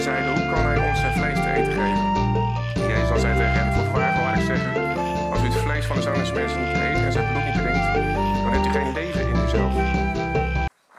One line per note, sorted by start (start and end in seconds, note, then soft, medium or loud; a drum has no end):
0.00 0.50 D2 medium
0.00 0.16 D3 medium
0.00 0.76 D3 loud
0.00 0.16 A3 medium
0.00 0.17 C4 medium
0.00 0.35 D4 medium
0.00 0.16 F4 medium
0.00 0.80 F5 loud
0.16 0.36 A3 medium
0.16 0.36 C4 medium
0.16 0.36 F4 medium
0.16 high conga soft
0.36 0.56 D3 medium
0.36 0.56 A3 medium
0.36 0.56 C4 medium
0.36 0.75 F4 medium
0.36 0.55 F4 medium
0.36 cowbell medium
0.36 high conga loud
0.36 short guiro medium
0.56 1.12 A1 loud
0.56 0.75 A3 medium
0.56 0.75 C4 medium
0.56 0.75 F4 medium
0.56 cowbell medium
0.56 high conga soft
0.56 short guiro medium
0.76 1.16 D3 loud
0.76 0.96 D4 medium
0.76 1.19 G5 loud
0.76 muted nylon-string guitar stroke medium
0.76 cowbell medium
0.76 high conga soft
0.76 low conga medium
0.76 long guiro medium
0.96 1.35 F4 medium
0.96 high conga soft
0.96 low conga medium
1.15 2.10 G1 medium
1.15 1.55 D3 medium
1.15 1.56 D3 medium
1.15 1.55 A3 medium
1.15 1.56 C4 medium
1.15 1.56 F4 medium
1.15 1.59 F5 loud
1.15 cowbell medium
1.15 high conga medium
1.15 short guiro medium
1.35 1.75 G4 medium
1.35 high conga medium
1.35 short guiro medium
1.55 1.75 D3 medium
1.55 1.77 D3 loud
1.55 1.75 F3 medium
1.55 1.76 A#3 medium
1.55 1.75 D4 medium
1.55 1.74 G4 medium
1.55 1.79 G5 loud
1.55 cowbell loud
1.55 high conga soft
1.55 long guiro medium
1.76 1.95 F3 medium
1.76 2.55 G3 loud
1.76 1.95 A#3 medium
1.76 1.95 D4 medium
1.76 1.95 G4 medium
1.76 2.14 D5 medium
1.76 2.57 A#5 loud
1.76 high conga soft
1.95 2.15 F3 medium
1.95 2.15 A#3 medium
1.95 2.15 D4 medium
1.95 2.14 G4 medium
1.95 cowbell medium
1.95 high conga medium
1.95 short guiro medium
2.15 2.71 A#1 medium
2.15 2.35 F3 medium
2.15 2.35 A#3 medium
2.15 2.35 D4 medium
2.15 2.34 G4 medium
2.15 2.55 G4 medium
2.15 cowbell medium
2.15 short guiro medium
2.35 muted nylon-string guitar stroke medium
2.35 cowbell medium
2.35 high conga soft
2.35 long guiro medium
2.56 2.94 D5 medium
2.56 high conga soft
2.76 3.69 C2 loud
2.76 3.19 A#2 medium
2.76 3.15 F3 medium
2.76 3.15 A#3 medium
2.76 3.15 D4 medium
2.76 3.15 G4 medium
2.76 3.20 D5 loud
2.76 cowbell medium
2.76 high conga loud
2.76 short guiro medium
2.96 3.15 E4 medium
2.96 high conga medium
2.96 short guiro medium
3.15 3.35 C3 medium
3.15 3.96 C3 loud
3.15 3.35 G3 medium
3.15 3.35 A#3 medium
3.15 3.55 C4 medium
3.15 3.35 E4 medium
3.15 3.34 G4 medium
3.15 3.97 F5 loud
3.15 cowbell loud
3.15 long guiro medium
3.35 3.54 G3 medium
3.35 3.55 A#3 medium
3.35 3.55 E4 medium
3.35 3.54 G4 medium
3.35 high conga soft
3.55 3.75 G3 medium
3.55 3.75 A#3 medium
3.55 3.75 E4 medium
3.55 3.94 G4 medium
3.55 3.74 G4 medium
3.55 cowbell medium
3.55 high conga loud
3.55 short guiro medium
3.75 4.31 G2 loud
3.75 3.94 G3 medium
3.75 3.95 A#3 medium
3.75 3.95 E4 medium
3.75 3.94 G4 medium
3.75 cowbell medium
3.75 high conga soft
3.75 short guiro medium
3.95 4.38 E3 loud
3.95 4.15 C4 medium
3.95 4.39 G5 loud
3.95 muted nylon-string guitar stroke medium
3.95 cowbell loud
3.95 high conga soft
3.95 low conga medium
3.95 long guiro medium
4.16 4.54 E4 medium
4.16 high conga soft
4.16 low conga medium
4.35 5.29 D2 medium
4.35 4.77 C3 medium
4.35 4.74 G3 medium
4.35 4.75 A#3 medium
4.35 4.75 E4 medium
4.35 4.75 G4 medium
4.35 4.79 E5 loud
4.35 cowbell medium
4.35 high conga medium
4.35 short guiro medium
4.54 4.94 A4 medium
4.54 high conga medium
4.54 short guiro medium
4.75 4.94 D3 medium
4.75 4.95 D3 medium
4.75 4.95 A3 medium
4.75 4.95 C4 medium
4.75 4.94 F4 medium
4.75 4.96 F5 loud
4.75 cowbell loud
4.75 high conga soft
4.75 long guiro medium
4.95 5.71 F3 medium
4.95 5.15 A3 medium
4.95 5.15 C4 medium
4.95 5.14 F4 medium
4.95 5.34 D5 medium
4.95 5.72 A5 loud
4.95 high conga soft
5.15 5.35 D3 soft
5.15 5.35 A3 medium
5.15 5.35 C4 medium
5.15 5.34 F4 medium
5.15 cowbell medium
5.15 high conga medium
5.15 short guiro medium
5.35 5.91 A1 loud
5.35 5.55 A3 medium
5.35 5.55 C4 medium
5.35 5.54 F4 medium
5.35 5.74 A4 medium
5.35 cowbell medium
5.35 short guiro medium
5.55 muted nylon-string guitar stroke medium
5.55 cowbell loud
5.55 high conga soft
5.55 long guiro medium
5.75 6.14 D5 medium
5.75 high conga soft
5.95 6.89 D2 medium
5.95 6.37 A2 medium
5.95 6.33 D3 medium
5.95 6.34 A3 medium
5.95 6.35 C4 medium
5.95 6.35 F4 medium
5.95 6.39 D5 loud
5.95 cowbell medium
5.95 high conga medium
5.95 short guiro medium
6.15 6.34 F4 medium
6.15 high conga medium
6.15 short guiro medium
6.34 6.54 D3 medium
6.34 7.15 D3 medium
6.34 6.54 A3 medium
6.34 6.55 C4 medium
6.34 6.74 D4 medium
6.34 6.54 F4 medium
6.34 7.16 F5 loud
6.34 cowbell loud
6.34 high conga soft
6.34 long guiro medium
6.55 6.74 A3 medium
6.55 6.75 C4 medium
6.55 6.74 F4 medium
6.55 high conga soft
6.75 6.94 D3 soft
6.75 6.94 A3 medium
6.75 6.94 C4 medium
6.75 7.14 F4 medium
6.75 6.93 F4 medium
6.75 cowbell medium
6.75 high conga loud
6.75 short guiro medium
6.94 7.51 A1 loud
6.94 7.14 A3 medium
6.94 7.14 C4 medium
6.94 7.14 F4 medium
6.94 cowbell medium
6.94 high conga soft
6.94 short guiro medium
7.14 7.55 D3 medium
7.14 7.34 D4 medium
7.14 7.59 G5 loud
7.14 muted nylon-string guitar stroke medium
7.14 cowbell loud
7.14 high conga soft
7.14 low conga medium
7.14 long guiro medium
7.35 7.74 F4 medium
7.35 high conga soft
7.54 8.49 G1 medium
7.54 7.93 D3 medium
7.54 7.95 D3 medium
7.54 7.94 A3 medium
7.54 7.95 C4 medium
7.54 7.95 F4 medium
7.54 7.98 F5 loud
7.54 cowbell medium
7.54 high conga medium
7.54 short guiro medium
7.74 8.14 G4 medium
7.74 high conga medium
7.74 short guiro medium
7.94 8.14 D3 medium
7.94 8.18 D3 medium
7.94 8.14 F3 medium
7.94 8.15 A#3 medium
7.94 8.14 D4 medium
7.94 8.13 G4 loud
7.94 8.18 G5 loud
7.94 cowbell loud
7.94 high conga soft
7.94 long guiro medium
8.14 8.33 F3 medium
8.14 8.96 G3 medium
8.14 8.34 A#3 medium
8.14 8.34 D4 medium
8.14 8.34 G4 medium
8.14 8.54 D5 medium
8.14 8.96 A#5 loud
8.14 high conga soft
8.34 8.54 F3 medium
8.34 8.54 A#3 medium
8.34 8.53 D4 medium
8.34 8.53 G4 medium
8.34 cowbell medium
8.34 high conga medium
8.34 short guiro medium
8.54 9.11 D2 medium
8.54 8.73 F3 medium
8.54 8.74 A#3 medium
8.54 8.74 D4 medium
8.54 8.74 G4 medium
8.54 8.94 G4 medium
8.54 cowbell medium
8.54 short guiro medium
8.74 muted nylon-string guitar stroke medium
8.74 cowbell loud
8.74 high conga soft
8.74 long guiro medium
8.95 9.34 D5 medium
8.95 high conga soft
9.14 10.09 C2 loud
9.14 9.53 A#2 medium
9.14 9.54 F3 medium
9.14 9.54 A#3 medium
9.14 9.55 D4 medium
9.14 9.55 G4 medium
9.14 9.53 D5 medium
9.14 cowbell medium
9.14 high conga medium
9.14 short guiro medium
9.35 9.54 E4 medium
9.35 high conga medium
9.35 short guiro medium
9.54 9.74 C3 medium
9.54 9.66 C3 medium
9.54 9.74 G3 medium
9.54 9.74 A#3 medium
9.54 9.94 C4 loud
9.54 9.74 E4 medium
9.54 9.73 G4 medium
9.54 9.63 E5 loud
9.54 cowbell loud
9.54 high conga soft
9.54 long guiro medium
9.74 10.12 E3 medium
9.74 9.93 G3 medium
9.74 9.94 A#3 medium
9.74 9.94 E4 medium
9.74 9.94 G4 medium
9.74 10.13 G5 loud
9.74 high conga soft
9.94 10.14 G3 medium
9.94 10.15 A#3 medium
9.94 10.34 E4 medium
9.94 10.14 E4 medium
9.94 10.13 G4 medium
9.94 cowbell medium
9.94 high conga loud
9.94 short guiro medium
10.14 10.68 C2 loud
10.14 10.68 E3 medium
10.14 10.34 G3 medium
10.14 10.34 A#3 medium
10.14 10.34 E4 medium
10.14 10.34 G4 medium
10.14 10.68 G5 loud
10.14 cowbell medium
10.14 high conga soft
10.14 short guiro medium
10.34 10.55 C4 medium
10.34 muted nylon-string guitar stroke medium
10.34 cowbell loud
10.34 high conga soft
10.34 low conga medium
10.34 long guiro medium
10.55 10.68 E4 medium
10.55 high conga soft
10.55 low conga medium